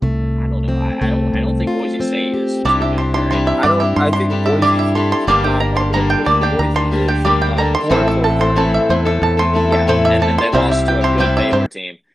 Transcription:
0.02 fingered electric bass C2, steel-string acoustic guitar C3 A3
0.68 steel-string acoustic guitar F3 C4
1.01 fingered electric bass C2, steel-string acoustic guitar A3
1.33 fingered electric bass C2, steel-string acoustic guitar C3
1.67 steel-string acoustic guitar F4
1.99 steel-string acoustic guitar F3 C4
2.34 steel-string acoustic guitar G4
2.65 fingered electric bass C2, steel-string acoustic guitar C3 G3 C4 D4 E4 G4, five-string banjo D5
2.81 steel-string acoustic guitar D4 E4 G4, five-string banjo E5
2.98 steel-string acoustic guitar D4, five-string banjo C6
3.14 steel-string acoustic guitar D4 E4 G4, five-string banjo C6
3.31 steel-string acoustic guitar C3 E3 G3 D4 E4 G4, five-string banjo C6
3.47 five-string banjo E5
3.63 fingered electric bass G2, steel-string acoustic guitar G3 D4 E4 G4, five-string banjo D5
3.80 steel-string acoustic guitar D4 E4 G4, five-string banjo E5
3.96 fingered electric bass G2, steel-string acoustic guitar G2, five-string banjo C6
4.13 steel-string acoustic guitar D4 E4 G4, five-string banjo C6
4.30 steel-string acoustic guitar G3 D4 E4 G4 A4
4.45 steel-string acoustic guitar D4 E4 G4, five-string banjo E5
4.62 steel-string acoustic guitar C3 E3 G3 D4 E4 G4, five-string banjo D5
4.79 five-string banjo E5
4.95 steel-string acoustic guitar G3 D4 E4 G4 A4, five-string banjo C6
5.12 five-string banjo C6
5.27 fingered electric bass G1, steel-string acoustic guitar G2 D3 G3 A#3 D4 G4, five-string banjo D5
5.44 steel-string acoustic guitar G3 A#3 D4 G4, five-string banjo G5
5.60 steel-string acoustic guitar D4, five-string banjo A#5
5.76 steel-string acoustic guitar G3 A#3 D4 G4, five-string banjo C6
5.93 steel-string acoustic guitar G2 D3 G3 A#3 D4 G4, five-string banjo A#5
6.10 five-string banjo G5
6.25 fingered electric bass D2, steel-string acoustic guitar G3 A#3 D4 G4, five-string banjo D5
6.41 steel-string acoustic guitar G3 A#3 D4 G4, five-string banjo G5
6.59 fingered electric bass D2, steel-string acoustic guitar D3, five-string banjo A#5
6.74 steel-string acoustic guitar G3 A#3 D4 G4, five-string banjo C6
6.91 steel-string acoustic guitar G3 A#3 D4 G4
7.08 steel-string acoustic guitar G3 A#3 D4 G4, five-string banjo G5
7.24 steel-string acoustic guitar G2 D3 G3 A#3 D4 G4, five-string banjo D5
7.42 five-string banjo G5
7.57 steel-string acoustic guitar G3 A#3 D4 G4 A4, five-string banjo A#5
7.75 five-string banjo C6
7.89 fingered electric bass A1, felt piano A1 A2 A3 C4 E4 C5, steel-string acoustic guitar A2 E3 A3 C4 E4 A4, five-string banjo C5
8.06 steel-string acoustic guitar A3 C4 E4 A4, five-string banjo E5
8.24 steel-string acoustic guitar A4, five-string banjo A5
8.39 steel-string acoustic guitar A3 C4 E4 A4, five-string banjo C6
8.55 steel-string acoustic guitar A2 E3 A3 C4 E4 A4, five-string banjo A5
8.74 five-string banjo E5
8.89 fingered electric bass E2, steel-string acoustic guitar A3 C4 E4 A4, five-string banjo C5
9.05 steel-string acoustic guitar A3 C4 E4 A4, five-string banjo E5
9.22 fingered electric bass E2, steel-string acoustic guitar A2, five-string banjo A5
9.37 steel-string acoustic guitar A3 C4 E4 A4, five-string banjo C6
9.53 steel-string acoustic guitar A3 C4 E4 A4
9.71 steel-string acoustic guitar A3 C4 E4 A4, five-string banjo E5
9.87 steel-string acoustic guitar A2 E3 A3 C4 E4 A4, five-string banjo C5
10.05 five-string banjo E5
10.20 steel-string acoustic guitar A3 C4 E4 A4, five-string banjo A5
10.38 five-string banjo C6
10.52 fingered electric bass C2, felt piano C2 C3 G3 C4 E4 C5, steel-string acoustic guitar C3 G3 C4 E4 G4, five-string banjo C5
10.68 steel-string acoustic guitar C4 E4 G4, five-string banjo E5
10.88 steel-string acoustic guitar E4, five-string banjo G5
11.01 steel-string acoustic guitar C4 E4 G4, five-string banjo C6
11.18 steel-string acoustic guitar C3 G3 C4 E4 G4, five-string banjo G5
11.37 five-string banjo E5
11.50 fingered electric bass G2, steel-string acoustic guitar G3 C4 E4 G4, five-string banjo C5

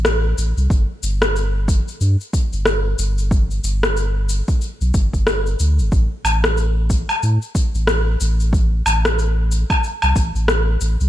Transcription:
Already playing: sub bass A1
0.05 cross-stick, shaker
0.38 sub bass A1, shaker
0.57 sub bass C2, shaker
0.70 sub bass G1, kick, shaker
1.03 sub bass G1, shaker
1.22 cross-stick, shaker
1.36 shaker
1.68 kick, shaker
1.88 shaker
2.01 sub bass G2, shaker
2.21 shaker
2.33 kick, shaker
2.53 sub bass G1, shaker
2.66 cross-stick, shaker
2.98 sub bass G1, shaker
3.18 shaker
3.31 kick, shaker
3.51 shaker
3.63 sub bass G1, shaker
3.83 cross-stick, shaker
3.97 shaker
4.29 shaker
4.48 kick, shaker
4.61 shaker
4.81 sub bass B1, shaker
4.94 sub bass G1, kick, shaker
5.13 sub bass G1, kick, shaker
5.27 cross-stick, shaker
5.46 shaker
5.60 sub bass D2, shaker
5.79 sub bass G1, shaker
5.92 sub bass A1, kick, shaker
6.24 sub bass A1, low woodblock, shaker
6.44 cross-stick, shaker
6.57 shaker
6.90 kick, shaker
7.09 low woodblock, shaker
7.23 sub bass A2, shaker
7.42 shaker
7.55 kick, shaker
7.74 sub bass A1, shaker
7.87 cross-stick, shaker
8.21 sub bass A1, shaker
8.40 shaker
8.53 kick, shaker
8.86 sub bass A1, low woodblock, shaker
9.05 cross-stick, shaker
9.19 shaker
9.52 shaker
9.70 kick, low woodblock, shaker
9.84 shaker
10.02 sub bass C2, low woodblock, shaker
10.16 sub bass A1, kick, shaker
10.35 sub bass A1, shaker
10.48 cross-stick, shaker
10.81 sub bass A1, shaker
11.01 sub bass C2, shaker

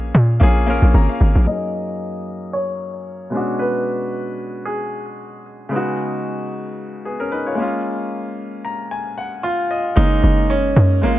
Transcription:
Already playing: log drum bass A#1, grand piano A#3 C#4 F4 G#4 C#5
0.14 log drum bass A#2
0.40 log drum bass A#1, grand piano A#3 C#4 F4 G#4
0.66 grand piano A#3 C#4 F4 A#4
0.82 log drum bass A#1
0.94 log drum bass G#1, grand piano A#5
1.09 grand piano F5
1.21 log drum bass G#1
1.35 log drum bass A#1
1.44 grand piano F#2 A#3 C#4 D#5
1.49 grand piano D#4 G#4
2.53 grand piano C#5
3.30 grand piano B2 G#3 C#4
3.35 grand piano D4 F#4
3.59 grand piano B4
4.65 grand piano G#4
5.69 grand piano C#3 G#3 B3
5.74 grand piano D#4 F#4
7.05 grand piano B3 G#4
7.20 grand piano C#4 A#4
7.32 grand piano D#4 B4
7.46 grand piano F4 C#5
7.55 grand piano G#3 A#3
7.59 grand piano C#4 F4
8.65 grand piano A#5
8.91 grand piano G#5
9.18 grand piano F#5
9.43 grand piano F4 F5
9.71 grand piano D#5
9.96 log drum bass F#1, grand piano G#3 A#3 C#4 D#4
10.23 log drum bass F#1
10.50 grand piano C#4
10.76 log drum bass F#2
11.02 log drum bass G#1, grand piano G#3 A#3 C#4 F4

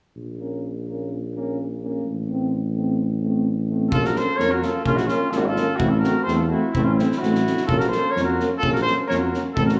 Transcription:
0.16 tuba A#1
0.39 trombone A#3, euphonium C#4
0.87 trombone A#3, euphonium C#4
1.35 trombone A#3, euphonium C#4
1.83 trombone A#3, euphonium C#4
2.04 tuba A1
2.28 trombone A3, euphonium C4
2.76 trombone A3, euphonium C4
3.23 trombone A3, euphonium C4
3.69 trombone A3, euphonium C4
3.91 tuba A#1, trombone A#3, euphonium C#4, flugelhorn F4, trumpet A4, kick
4.02 flugelhorn F#4, trumpet A#4, snare
4.15 trombone A#3, euphonium C#4, flugelhorn A4, trumpet C5, snare
4.37 tuba F2, trombone A#3, euphonium C#4, flugelhorn A#4, trumpet C#5, snare
4.51 flugelhorn F#4, trumpet A#4
4.62 trombone A#3, euphonium C#4, flugelhorn F4, trumpet A4, snare
4.84 tuba A#1, trombone A#3, flugelhorn C#4, euphonium C#4, trumpet F4, kick
4.96 flugelhorn E4, trumpet F#4, snare
5.06 flugelhorn C#4, euphonium C#4, trumpet F4, snare
5.11 trombone A#3
5.30 tuba G#1, trombone A#3, euphonium C#4, flugelhorn F4, trumpet A4, snare
5.38 trumpet F#4
5.42 flugelhorn E4
5.46 flugelhorn F4, trumpet A4
5.56 trombone A#3, euphonium C#4, snare
5.76 tuba A1, flugelhorn E4, trumpet F#4, kick
5.80 trombone A3, euphonium C4
5.89 flugelhorn F4, trumpet A4
5.99 flugelhorn F#4, trumpet A#4
6.04 trombone A3, euphonium C4, snare
6.23 tuba E2, euphonium C4, flugelhorn A4, trumpet C5
6.28 trombone A3, snare
6.35 flugelhorn F4, trumpet A4
6.48 trombone A3, euphonium C4, flugelhorn E4, trumpet F#4
6.71 trumpet E4, kick
6.75 tuba A1, trombone A3, flugelhorn C4, euphonium C4
6.84 flugelhorn C#4, trumpet F4
6.96 flugelhorn C4, euphonium C4, trumpet E4, snare
7.00 trombone A3
7.12 snare
7.18 tuba A1, flugelhorn E4, trumpet F#4
7.23 trombone A3, euphonium C4, snare
7.35 snare
7.46 trombone A3, euphonium C4, snare
7.57 snare
7.65 flugelhorn F4, trumpet A4, kick
7.69 tuba A#1, trombone A#3, euphonium C#4
7.78 flugelhorn F#4, trumpet A#4, snare
7.88 flugelhorn A4, trumpet C5, snare
7.93 trombone A#3, euphonium C#4
8.11 flugelhorn A#4, trumpet C#5
8.16 tuba F2, trombone A#3, euphonium C#4, snare
8.23 flugelhorn F#4, trumpet A#4
8.40 trombone A#3, euphonium C#4, snare
8.58 flugelhorn F4, trumpet A4
8.62 tuba A#1, trombone A#3, euphonium C#4, kick
8.71 flugelhorn F#4, trumpet A#4
8.76 snare
8.82 flugelhorn A4, trumpet C5
8.87 trombone A#3, euphonium C#4, snare
9.07 tuba F2, trombone A#3, flugelhorn A#4, trumpet C#5, snare
9.12 euphonium C#4
9.17 flugelhorn F#4, trumpet A#4
9.34 trombone A#3, euphonium C#4, snare
9.54 tuba A1, euphonium C4, flugelhorn E4, trumpet A4, kick
9.59 trombone A3
9.66 flugelhorn F#4, trumpet A#4, snare

